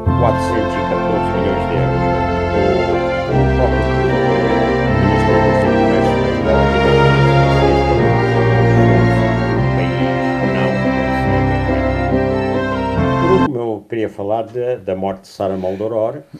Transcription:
0.06 double bass section F1, grand piano F2, timpani F2, cello section F2, bassoon A3, french horn section A3 F4, violin section A4 C5 A5, viola section C5, clarinet F5, oboe A5, flute section C6
0.29 violin section F5 C6
0.49 grand piano F4 C5, violin section C5 A5
0.72 violin section F5 C6
0.92 grand piano A3 F4 C5, violin section C5 A5, oboe F5, clarinet G5
1.13 viola section A4, violin section F5 C6, flute section A5
1.33 grand piano F4 C5, viola section A#4, violin section C5 A5, flute section A#5
1.55 violin section F5 C6
1.73 grand piano C2, bassoon C4, viola section A4, violin section C5 A5, clarinet F5, flute section A5
1.94 violin section F5 C6
2.14 grand piano F4 C5, violin section C5 A5, clarinet E5
2.34 violin section F5 C6
2.52 grand piano A3 F4 C5, bassoon C4, violin section C5 F5 A5, clarinet F5
2.72 violin section F5 C6
2.91 viola section F4, grand piano F4 C5, violin section C5 D5 A5, clarinet F5, flute section F5
3.12 violin section F5 C6
3.30 double bass section C2, grand piano C2, cello section C3, french horn section A#3 E4, bassoon A#3, viola section G4, clarinet E5, violin section E5 G5 A#5, flute section G5, oboe G5
3.50 violin section E5 C6
3.70 bassoon A3, grand piano E4 C5, violin section E5 G5 A#5
3.89 violin section E5 C6
4.08 bassoon A#3, grand piano A#3 E4, violin section D5 G5 A#5, clarinet G5, oboe A#5
4.13 grand piano C5
4.28 violin section E5 C6
4.48 viola section E4, grand piano E4 C5, flute section E5, violin section G5 A#5
4.68 viola section G4, violin section E5 C6, flute section G5
4.87 grand piano G2, bassoon C4, viola section A4, violin section C5 G5 A#5, clarinet E5, flute section A5
5.08 violin section E5 C6
5.26 bassoon C4, grand piano E4 C5, violin section G5 A#5
5.47 violin section E5 C6
5.65 bassoon A#3, grand piano A#3 E4 C5, viola section G4, clarinet E5, violin section E5 G5 A#5, oboe G5, flute section G5
5.86 violin section E5 C6
6.04 grand piano E4 C5, violin section D5 G5 A#5, clarinet D#5
6.24 violin section E5 C6
6.43 double bass section C#2, grand piano C#2, cello section C#3, bassoon G#3, french horn section G#3 F4, viola section A#4, violin section C#5 G#5, oboe F5, flute section A#5
6.63 violin section F5 C#6
6.82 bassoon G3, grand piano F4 G#4, violin section C#5 D#5 G#5
7.03 violin section F5 C#6
7.20 bassoon F3, grand piano G#3 F4 G#4, clarinet C#5, violin section C#5 F5 G#5, oboe F5
7.41 violin section F5 C#6
7.59 grand piano F4 G#4, viola section G#4, violin section C#5 G#5, oboe G#5, flute section G#5
7.79 violin section F5 C#6
7.98 double bass section A#1, grand piano A#1, cello section A#2, bassoon A#3, french horn section C#4, viola section G4, violin section A#4 F5 C#6, clarinet F5, flute section G5, oboe A#5
8.17 violin section A#5 F6
8.36 grand piano F4 C#5, clarinet F5, violin section F5 C#6
8.56 violin section A#5 F6
8.75 bassoon A3, grand piano A#3 F4 C#5, viola section F4, violin section C#5 F5 C#6, flute section F5
8.95 violin section A#5 F6
9.15 viola section E4, grand piano F4 C#5, flute section E5, violin section F5 C#6
9.35 viola section G4, flute section G5, violin section A#5 F6
9.56 double bass section C2, grand piano C2, cello section C3, bassoon G3, french horn section C4 G4, viola section F4, violin section C5 E5 C6, flute section F5, clarinet G5, oboe A#5
9.77 violin section G5 E6
9.99 grand piano C4 C5, violin section E5 C6
10.20 violin section G5 E6
10.41 grand piano G3 C4 C5, viola section E4, violin section E5 C6, flute section E5, clarinet G5
10.63 violin section G5 E6
10.84 grand piano C4 C5, violin section E5 C6
11.05 violin section G5 E6
11.25 grand piano G2, violin section E5 C6
11.47 viola section D4, flute section D5, violin section G5 E6
11.67 grand piano C4 C5, viola section E4, flute section E5, violin section E5 C6, clarinet F5
11.89 viola section F4, flute section F5, violin section G5 E6
12.10 grand piano G3 C4 C5, viola section G4, clarinet E5, violin section E5 C6, flute section G5
12.32 viola section A4, violin section G5 E6, flute section A5
12.53 grand piano C4 C5, viola section C5, violin section E5 C6, flute section C6
12.74 viola section A#4, violin section G5 E6, flute section A#5
12.96 double bass section F1, grand piano F2, timpani F2, cello section F2, bassoon A3, french horn section A3 F4, viola section C5, violin section C5 A5, clarinet F5, oboe A5, flute section C6
13.20 violin section F5 C6
13.39 bassoon A3, grand piano C4 C5, violin section C5 A5

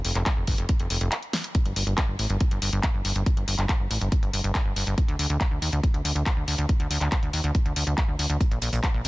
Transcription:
0.05 analog synth bass F1, open hi-hat
0.15 analog synth bass F1, clap, closed hi-hat
0.26 kick, clap, closed hi-hat
0.37 analog synth bass F1
0.47 analog synth bass G1, kick, open hi-hat
0.58 analog synth bass F1, closed hi-hat
0.69 kick, closed hi-hat
0.80 analog synth bass F1, closed hi-hat
0.90 analog synth bass F1, open hi-hat
1.01 analog synth bass F1, closed hi-hat
1.12 clap, closed hi-hat
1.23 closed hi-hat
1.33 snare, open hi-hat
1.44 closed hi-hat
1.55 kick, closed hi-hat
1.66 analog synth bass G1, closed hi-hat
1.76 analog synth bass G1, open hi-hat
1.87 analog synth bass G1, closed hi-hat
1.98 kick, clap, closed hi-hat
2.08 analog synth bass G1
2.19 analog synth bass A1, open hi-hat
2.30 analog synth bass G1, closed hi-hat
2.40 kick, closed hi-hat
2.51 analog synth bass G1, closed hi-hat
2.62 analog synth bass G1, open hi-hat
2.73 analog synth bass G1, closed hi-hat
2.83 kick, clap, closed hi-hat
2.94 analog synth bass G1
3.05 analog synth bass G1, open hi-hat
3.16 analog synth bass G1, closed hi-hat
3.26 kick, closed hi-hat
3.37 analog synth bass G1, closed hi-hat
3.48 analog synth bass G1, open hi-hat
3.58 analog synth bass G1, clap, closed hi-hat
3.69 kick, clap, closed hi-hat
3.80 analog synth bass G1
3.91 analog synth bass A1, open hi-hat
4.01 analog synth bass G1, closed hi-hat
4.12 kick, closed hi-hat
4.23 analog synth bass G1, closed hi-hat
4.33 analog synth bass G1, open hi-hat
4.44 analog synth bass G1, closed hi-hat
4.55 kick, clap, closed hi-hat
4.66 analog synth bass G1
4.76 analog synth bass G1, open hi-hat
4.87 analog synth bass G1, closed hi-hat
4.98 kick, closed hi-hat
5.08 analog synth bass D2, closed hi-hat
5.19 analog synth bass D2, open hi-hat
5.30 analog synth bass D2, closed hi-hat
5.41 kick, clap, closed hi-hat
5.51 analog synth bass D2
5.62 analog synth bass D#2, open hi-hat
5.73 analog synth bass D2, closed hi-hat
5.83 kick, closed hi-hat
5.94 analog synth bass D2, closed hi-hat
6.05 analog synth bass D2, open hi-hat
6.15 analog synth bass D2, closed hi-hat
6.26 kick, clap, closed hi-hat
6.37 analog synth bass D2
6.48 analog synth bass D2, open hi-hat
6.58 analog synth bass D2, closed hi-hat
6.69 kick, closed hi-hat
6.80 analog synth bass D2, closed hi-hat
6.90 analog synth bass D2, open hi-hat
7.01 analog synth bass D2, clap, closed hi-hat
7.12 kick, clap, closed hi-hat
7.23 analog synth bass D2, closed hi-hat
7.33 analog synth bass D#2, open hi-hat
7.44 analog synth bass D2, closed hi-hat
7.55 kick, closed hi-hat
7.65 analog synth bass D2, closed hi-hat
7.76 analog synth bass D2, open hi-hat
7.87 analog synth bass D2, closed hi-hat
7.98 kick, clap, closed hi-hat
8.08 analog synth bass D2
8.19 analog synth bass D2, open hi-hat
8.30 analog synth bass D2, closed hi-hat
8.41 kick, closed hi-hat, shaker
8.51 analog synth bass A#1, closed hi-hat
8.62 analog synth bass A#1, open hi-hat, shaker
8.73 analog synth bass A#1, closed hi-hat, shaker
8.83 kick, clap, closed hi-hat, shaker
8.94 analog synth bass A#1

